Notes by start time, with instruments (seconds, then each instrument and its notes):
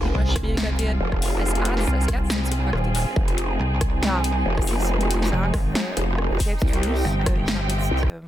Already playing: wobble bass F1, string section C4 F4 G#4, sub drop
0.14 wobble bass C2
0.36 kick, cross-stick, closed hi-hat
0.57 snare
0.79 closed hi-hat
1.00 wobble bass F1
1.12 kick, cross-stick
1.22 open hi-hat
1.55 closed hi-hat
1.65 closed hi-hat
1.77 snare
1.87 wobble bass C2
2.08 kick, cross-stick, closed hi-hat
2.30 snare
2.52 closed hi-hat
2.73 wobble bass D#1, cross-stick
2.95 open hi-hat
3.16 wobble bass F1, string section D#4, kick
3.28 closed hi-hat
3.38 closed hi-hat
3.59 wobble bass C2
3.81 kick, cross-stick, closed hi-hat
4.03 snare
4.24 closed hi-hat
4.46 wobble bass F1
4.58 kick, cross-stick
4.67 open hi-hat
5.01 closed hi-hat
5.11 closed hi-hat
5.22 snare
5.32 wobble bass F1
5.54 wobble bass G#1, kick, cross-stick, open hi-hat
5.75 snare
5.97 wobble bass F1, closed hi-hat
6.18 cross-stick
6.30 wobble bass F1
6.40 kick, open hi-hat
6.62 wobble bass C2, string section C3 C4 G4 G5, kick
6.73 closed hi-hat
6.83 closed hi-hat
7.05 wobble bass G1
7.26 kick, cross-stick, closed hi-hat
7.48 snare
7.70 closed hi-hat
7.91 wobble bass C2
8.03 kick, cross-stick